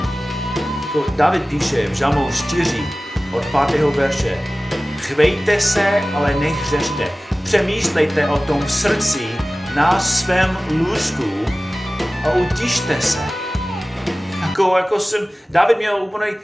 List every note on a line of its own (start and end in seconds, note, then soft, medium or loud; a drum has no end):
0.04 0.52 B1 medium
0.04 1.06 B4 medium
0.04 kick loud
0.04 ride medium
0.30 ride medium
0.56 0.80 D2 medium
0.56 snare loud
0.56 ride medium
0.82 ride medium
1.08 1.32 F#2 medium
1.08 kick loud
1.08 ride medium
1.33 1.58 B1 medium
1.33 ride medium
1.59 2.08 B1 medium
1.59 snare loud
1.59 ride medium
1.86 ride medium
2.12 2.60 B1 medium
2.12 2.37 A5 loud
2.12 kick loud
2.12 ride medium
2.27 snare soft
2.39 2.52 D5 medium
2.39 ride medium
2.53 2.77 A5 medium
2.64 2.88 D2 medium
2.64 snare loud
2.64 ride medium
2.79 3.41 B5 medium
2.91 ride medium
3.16 3.40 F#2 medium
3.16 kick loud
3.16 ride medium
3.41 3.66 B1 medium
3.41 4.94 B5 loud
3.41 ride medium
3.67 4.15 B1 loud
3.67 snare loud
3.67 ride loud
3.94 ride medium
4.20 4.68 B1 medium
4.20 kick loud
4.20 ride loud
4.46 ride medium
4.71 4.96 D2 medium
4.71 snare loud
4.71 ride loud
4.98 ride medium
5.24 5.48 F#2 medium
5.24 5.37 D6 loud
5.24 kick loud
5.24 ride medium
5.37 5.50 B5 medium
5.50 5.74 B1 medium
5.50 5.64 A5 medium
5.50 ride medium
5.64 5.76 F#5 medium
5.75 6.24 F#2 loud
5.75 5.89 D5 medium
5.75 snare loud
5.75 ride loud
5.89 6.01 B4 medium
6.02 7.03 B4 loud
6.02 ride medium
6.27 6.76 B1 medium
6.27 kick loud
6.27 ride medium
6.41 snare soft
6.54 ride medium
6.79 7.03 D2 medium
6.79 snare loud
6.79 ride medium
7.06 ride medium
7.31 7.55 F#2 medium
7.31 kick loud
7.31 ride medium
7.56 7.81 B1 medium
7.56 ride medium
7.82 8.31 F#2 loud
7.82 snare loud
7.82 ride medium
8.10 8.22 G#5 loud
8.10 ride medium
8.24 8.35 D#5 medium
8.35 8.83 B1 medium
8.35 8.48 G#5 medium
8.35 kick loud
8.35 ride loud
8.49 8.61 G#5 loud
8.49 snare soft
8.61 8.73 D#5 loud
8.61 ride medium
8.74 8.86 G#5 medium
8.86 9.10 D2 medium
8.86 9.00 G#5 medium
8.86 snare loud
8.86 ride loud
9.00 9.13 D#5 loud
9.14 9.26 G#5 medium
9.14 ride medium
9.27 9.39 G#5 medium
9.39 9.63 F#2 medium
9.39 9.51 D#5 loud
9.39 kick loud
9.39 ride medium
9.54 9.67 G#5 medium
9.65 9.89 B1 medium
9.65 11.18 F#5 loud
9.65 ride medium
9.80 snare soft
9.90 10.39 B1 loud
9.90 snare loud
9.90 ride loud
10.18 ride medium
10.43 10.91 B1 loud
10.43 kick loud
10.43 ride loud
10.57 snare soft
10.69 ride medium
10.95 11.19 D2 medium
10.95 snare loud
10.95 ride medium
11.21 ride medium
11.47 11.71 F#2 medium
11.47 11.72 D6 loud
11.47 kick loud
11.47 ride loud
11.72 11.97 B1 medium
11.72 11.86 B5 medium
11.72 ride medium
11.86 11.99 D6 medium
11.99 12.48 B1 loud
11.99 12.12 B5 medium
11.99 snare loud
11.99 ride loud
12.12 12.24 A5 medium
12.24 12.38 F#5 loud
12.24 ride medium
12.38 12.50 A5 medium
12.50 12.99 B1 medium
12.50 12.63 F#5 loud
12.50 kick loud
12.50 ride medium
12.64 12.76 D5 loud
12.77 12.90 B4 medium
12.77 ride medium
12.90 13.03 D5 loud
13.03 13.27 D2 medium
13.03 13.15 B4 medium
13.03 snare loud
13.03 ride medium
13.16 13.28 A4 loud
13.28 13.79 B4 loud
13.28 ride medium
13.55 13.79 F#2 medium
13.55 kick loud
13.55 ride loud
13.81 14.05 B1 medium
13.81 ride medium
13.95 snare soft
14.06 14.54 F#2 loud
14.06 snare loud
14.06 ride loud
14.32 14.46 D6 loud
14.32 ride medium
14.47 14.54 B5 medium